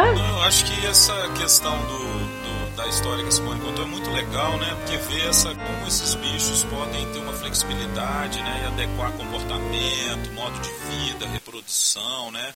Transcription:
0.00 0.30 G1 medium
0.00 0.30 G2 medium
0.00 0.30 B4 medium
0.00 0.19 D5 medium
0.21 0.38 D#5 medium
0.41 1.09 B1 medium
0.41 1.09 B2 medium
0.41 1.09 G4 medium
0.41 0.65 D#5 medium
0.80 0.97 D5 medium
1.00 1.17 B4 medium
1.19 1.44 C2 medium
1.19 1.44 C3 medium
1.19 1.44 D#4 medium
1.19 1.36 C5 medium
1.39 1.56 D5 medium
1.59 1.84 A#1 medium
1.59 1.84 A#2 medium
1.59 2.62 C4 medium
1.59 1.76 D#5 medium
1.79 1.96 D5 medium
1.98 2.23 G#1 medium
1.98 2.23 G#2 medium
1.98 2.68 C5 medium
2.38 2.64 G1 medium
2.38 2.63 G2 medium
2.78 3.03 G1 medium
2.78 3.03 G2 medium
2.78 4.16 D4 medium
2.78 3.47 A#4 medium
3.18 3.36 A1 medium
3.18 3.36 A2 medium
3.38 3.56 A#1 medium
3.38 3.55 A#2 medium
3.58 3.83 C2 medium
3.58 3.83 C3 medium
3.58 3.83 A4 medium
3.98 4.16 A#1 medium
3.98 4.16 A#2 medium
3.98 4.23 A#4 medium
4.18 4.36 A1 medium
4.18 4.36 A2 medium
4.38 4.56 G1 medium
4.38 4.56 G2 medium
4.38 5.07 D#4 medium
4.38 4.63 C5 medium
4.58 4.76 F1 medium
4.58 4.76 F2 medium
4.78 4.96 D#1 medium
4.78 4.96 D#2 medium
4.78 5.03 D5 medium
4.98 5.15 F1 medium
4.98 5.16 F2 medium
5.18 5.43 G1 medium
5.18 5.42 G2 medium
5.18 5.43 C4 medium
5.18 5.43 D#5 medium
5.57 5.75 A1 medium
5.57 5.75 A2 medium
5.57 5.83 A#3 medium
5.57 5.82 F5 medium
5.78 5.95 G1 medium
5.78 5.95 G2 medium
5.97 6.15 F#1 medium
5.97 6.15 F#2 medium
5.97 7.36 A3 medium
5.97 6.66 F#5 medium
6.17 6.35 G1 medium
6.17 6.35 G2 medium
6.37 6.55 A1 medium
6.37 6.55 A2 medium
6.57 6.75 A#1 medium
6.57 6.75 A#2 medium
6.77 7.02 A#1 medium
6.77 7.02 A#2 medium
6.77 7.46 D5 medium
7.17 7.35 A1 medium
7.17 7.35 A2 medium
7.38 7.55 F#1 medium
7.38 7.55 F#2 medium
7.58 7.75 G1 medium
7.58 7.75 G2 medium
7.58 8.27 G3 medium
7.58 7.83 A#4 medium
7.77 7.95 A1 medium
7.77 7.95 A2 medium
7.98 8.15 A#1 medium
7.98 8.15 A#2 medium
7.98 9.01 G4 medium
8.18 8.35 A1 medium
8.18 8.35 A2 medium
8.38 9.07 G1 medium
8.38 9.07 G2 medium
8.38 8.55 A#3 medium
8.58 8.75 C4 medium
8.78 8.95 D4 medium
8.98 9.16 D#4 medium
9.18 9.87 A1 soft
9.18 9.88 A2 medium
9.18 9.88 F4 medium
9.18 9.43 A4 medium
9.59 9.76 A#4 medium
9.79 9.96 C5 medium
9.98 10.24 A#1 soft
9.98 10.24 A#2 soft
9.98 10.68 G4 soft
9.98 10.23 D5 medium
10.38 10.63 C2 soft
10.38 10.63 C3 medium
10.38 10.56 C5 medium
10.59 10.76 A#4 medium
10.78 11.04 D2 medium
10.78 11.03 D3 medium
10.78 11.17 F#4 medium
10.78 10.96 A4 medium
10.99 11.16 G4 medium
11.19 11.38 A#1 soft
11.19 11.38 A#2 medium
11.19 11.36 F#4 medium

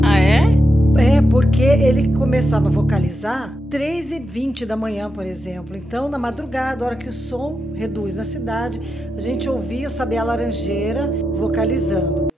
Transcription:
0.00 3.11 D2 medium
0.00 3.12 A2 medium
0.00 3.14 D4 medium
3.12 12.30 D2 medium
3.12 12.30 A2 medium
3.12 12.30 E4 medium
4.08 12.30 F4 medium
4.43 12.30 D5 medium
5.75 12.30 C#5 medium

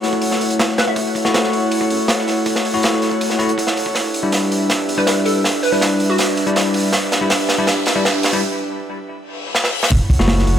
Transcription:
0.00 0.12 F#1 medium
0.00 1.23 A3 medium
0.00 0.76 E4 medium
0.00 1.23 E4 medium
0.00 1.23 F#4 medium
0.00 0.76 A4 medium
0.00 0.76 C#5 medium
0.00 0.76 F#5 medium
0.00 snare soft
0.00 open hi-hat medium
0.13 kick medium
0.21 0.96 F#1 loud
0.21 open hi-hat medium
0.31 snare soft
0.41 open hi-hat medium
0.50 closed hi-hat soft
0.59 snare loud
0.59 open hi-hat medium
0.69 snare soft
0.78 0.86 B4 medium
0.78 snare loud
0.78 open hi-hat medium
0.87 1.40 E5 medium
0.87 kick medium
0.96 1.05 F#1 loud
0.96 2.06 E4 medium
0.96 2.06 A4 medium
0.96 2.06 C#5 medium
0.96 2.06 F#5 loud
0.96 kick loud
0.96 open hi-hat medium
1.15 kick medium
1.15 open hi-hat medium
1.25 1.51 F#1 medium
1.25 2.72 A3 medium
1.25 2.72 E4 medium
1.25 2.72 F#4 loud
1.25 snare soft
1.34 snare loud
1.34 open hi-hat medium
1.44 snare soft
1.53 1.61 F#1 medium
1.53 open hi-hat medium
1.71 open hi-hat medium
1.81 kick medium
1.90 1.99 F#2 medium
1.90 open hi-hat medium
2.08 snare loud
2.08 open hi-hat medium
2.18 snare soft
2.27 snare soft
2.27 open hi-hat medium
2.46 2.55 F#1 loud
2.46 3.74 E4 medium
2.46 3.74 A4 medium
2.46 3.74 C#5 medium
2.46 3.74 F#5 medium
2.46 kick loud
2.46 open hi-hat medium
2.55 snare soft
2.65 open hi-hat medium
2.74 3.01 F#1 medium
2.74 3.37 A3 medium
2.74 3.37 E4 medium
2.74 3.37 F#4 medium
2.83 snare loud
2.83 open hi-hat medium
2.93 snare soft
3.02 3.11 F#1 medium
3.02 snare soft
3.02 open hi-hat medium
3.11 kick medium
3.21 3.94 F#1 medium
3.21 open hi-hat medium
3.30 snare soft
3.39 3.51 A3 medium
3.39 3.51 E4 medium
3.39 3.51 F#4 loud
3.39 open hi-hat medium
3.49 closed hi-hat soft
3.58 kick medium
3.58 open hi-hat medium
3.67 snare soft
3.77 open hi-hat medium
3.86 kick medium
3.95 4.04 E1 loud
3.95 5.05 D4 loud
3.95 5.05 G4 medium
3.95 5.05 B4 medium
3.95 5.05 E5 loud
3.95 snare soft
3.95 open hi-hat medium
3.95 riser medium
4.14 open hi-hat medium
4.23 4.50 E1 medium
4.23 4.68 G3 medium
4.23 4.68 D4 medium
4.23 4.68 E4 medium
4.32 snare soft
4.32 open hi-hat medium
4.51 4.60 E1 medium
4.51 open hi-hat medium
4.70 snare medium
4.70 open hi-hat medium
4.88 4.97 E2 loud
4.88 open hi-hat medium
4.98 5.43 G3 medium
4.98 5.43 D4 medium
4.98 5.43 E4 medium
4.98 5.05 B4 medium
5.07 5.29 B4 medium
5.07 snare medium
5.07 open hi-hat medium
5.25 5.48 A4 medium
5.25 open hi-hat medium
5.44 5.53 E1 loud
5.44 6.72 G3 medium
5.44 6.72 D4 medium
5.44 6.72 B4 medium
5.44 6.72 E5 medium
5.44 snare medium
5.44 open hi-hat medium
5.63 5.69 B4 medium
5.63 open hi-hat medium
5.72 5.99 E1 medium
5.72 6.17 G3 medium
5.72 6.17 D4 medium
5.72 6.17 E4 medium
5.72 5.78 B4 medium
5.81 snare medium
5.81 open hi-hat medium
6.00 6.09 E1 medium
6.00 open hi-hat medium
6.10 6.62 F#4 medium
6.18 6.92 E1 loud
6.18 snare medium
6.18 open hi-hat medium
6.37 open hi-hat medium
6.47 6.92 G3 medium
6.47 6.92 D4 medium
6.47 6.92 E4 medium
6.47 closed hi-hat soft
6.56 snare medium
6.56 open hi-hat medium
6.74 open hi-hat medium
6.93 8.03 D4 loud
6.93 8.03 G4 medium
6.93 8.03 B4 medium
6.93 8.03 E5 loud
6.93 snare medium
6.93 open hi-hat medium
7.12 snare medium
7.12 open hi-hat medium
7.21 7.48 E1 medium
7.21 7.29 G3 medium
7.21 7.29 D4 medium
7.21 7.29 E4 loud
7.30 snare medium
7.30 open hi-hat medium
7.49 7.58 E1 medium
7.49 snare medium
7.49 open hi-hat medium
7.58 7.66 G3 medium
7.58 7.66 D4 medium
7.58 7.66 E4 loud
7.67 snare medium
7.67 open hi-hat medium
7.86 7.95 E2 loud
7.86 snare medium
7.86 open hi-hat medium
7.96 8.04 G3 medium
7.96 8.04 D4 medium
7.96 8.04 E4 medium
8.05 snare medium
8.05 open hi-hat medium
8.23 snare medium
8.23 open hi-hat medium
8.33 8.41 G3 medium
8.33 8.41 D4 medium
8.33 8.41 E4 loud
8.33 open hi-hat medium
9.17 reverse cymbal medium
9.55 snare medium
9.64 snare medium
9.83 snare medium
9.91 10.00 F#1 loud
9.91 10.59 E4 loud
9.91 10.59 A4 medium
9.91 10.59 C#5 medium
9.91 10.59 F#5 loud
9.91 kick loud
9.91 open hi-hat medium
9.91 sub drop medium
10.10 kick medium
10.10 open hi-hat medium
10.19 10.46 F#1 medium
10.19 10.59 A3 medium
10.19 10.59 E4 medium
10.19 10.59 F#4 medium
10.19 snare medium
10.28 snare loud
10.28 open hi-hat medium
10.39 snare soft
10.47 10.56 F#1 medium
10.47 open hi-hat medium

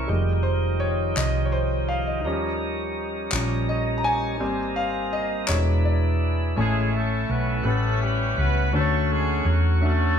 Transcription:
0.00 0.10 E3 soft
0.00 0.11 A#3 soft
0.00 0.11 C#4 medium
0.00 0.10 A4 medium
0.00 0.47 A#4 medium
0.00 0.11 C5 medium
0.00 0.10 C#5 medium
0.07 1.13 F1 medium
0.07 2.21 D#3 medium
0.07 2.21 F3 medium
0.07 1.12 G3 soft
0.07 1.12 G#3 soft
0.07 1.13 D#4 medium
0.07 2.21 D#4 medium
0.07 2.21 G4 medium
0.43 0.51 C5 medium
0.80 1.17 C#5 medium
1.17 2.25 C2 medium
1.17 1.47 D#5 medium
1.17 clap medium
1.45 1.53 C#5 medium
1.52 1.90 C5 medium
1.89 2.07 F5 medium
2.07 2.41 D#5 medium
2.25 3.29 D#2 loud
2.25 3.32 F3 medium
2.25 4.37 G3 medium
2.25 3.32 G3 medium
2.25 4.37 C#4 medium
2.25 3.32 C#4 medium
2.25 4.37 D#4 medium
2.25 4.37 A#4 medium
3.32 4.41 A#1 medium
3.32 3.65 F3 soft
3.32 3.66 G3 soft
3.32 3.66 C#4 medium
3.32 clap medium
3.69 3.99 D#5 medium
3.98 4.05 A#5 medium
4.04 4.79 G#5 loud
4.40 5.45 G#1 loud
4.40 5.48 G3 medium
4.40 4.88 G3 medium
4.40 4.89 A#3 soft
4.40 5.48 C4 medium
4.40 4.89 C4 medium
4.40 5.49 D#4 medium
4.40 5.48 A#4 medium
4.76 5.14 F5 medium
5.13 5.50 D#5 medium
5.47 6.53 E1 medium
5.47 5.96 F#3 soft
5.47 5.96 G#3 soft
5.47 6.58 G#3 medium
5.47 5.97 D4 medium
5.47 6.58 D4 medium
5.47 6.55 E4 medium
5.47 6.58 B4 medium
5.47 5.57 C#5 medium
5.47 clap medium
5.85 6.53 D5 medium
6.56 7.25 A1 medium
6.56 7.61 A2 soft
6.56 6.91 G#3 medium
6.56 7.24 A3 medium
6.56 7.65 A3 medium
6.56 7.24 C#4 medium
6.56 7.62 C#4 medium
6.56 7.65 E4 soft
6.56 7.24 E4 medium
6.56 7.62 E4 medium
6.56 6.91 G#4 medium
6.56 7.65 C#5 medium
6.56 7.25 C#5 medium
6.56 7.25 G#5 medium
6.95 7.30 A3 medium
6.95 7.30 A4 medium
7.29 7.62 B1 medium
7.29 7.65 B3 medium
7.29 7.65 B4 medium
7.63 8.33 A1 medium
7.63 8.69 A2 soft
7.63 8.72 G3 medium
7.63 8.32 A3 medium
7.63 8.01 A3 medium
7.63 8.72 C#4 medium
7.63 8.32 C#4 soft
7.63 8.69 C#4 medium
7.63 8.69 E4 medium
7.63 8.33 G4 soft
7.63 8.01 A4 medium
7.63 8.72 B4 medium
7.63 8.32 B4 medium
7.63 8.73 F#5 soft
7.63 8.32 F#5 soft
8.01 8.37 G3 medium
8.01 8.37 G4 medium
8.38 8.71 C#2 medium
8.38 8.71 B3 medium
8.38 8.71 B4 medium
8.73 9.42 D2 medium
8.73 9.78 D3 medium
8.73 10.18 A3 medium
8.73 9.40 A3 medium
8.73 9.07 A3 medium
8.73 10.18 C#4 medium
8.73 9.41 C#4 medium
8.73 9.78 C#4 medium
8.73 10.18 F#4 soft
8.73 9.41 F#4 medium
8.73 9.45 F#4 medium
8.73 9.07 A4 medium
8.73 8.80 B4 medium
8.73 10.18 C#5 medium
8.80 9.44 C#5 medium
9.10 9.46 G#3 medium
9.10 9.46 G#4 medium
9.45 10.18 E2 medium
9.45 9.82 F#3 medium
9.45 9.82 F#4 medium
9.81 10.18 D3 medium
9.81 10.18 A3 medium
9.81 10.18 C#4 soft
9.81 10.18 C#4 medium
9.81 10.18 F#4 medium
9.81 10.18 A4 medium
9.81 10.18 E5 medium

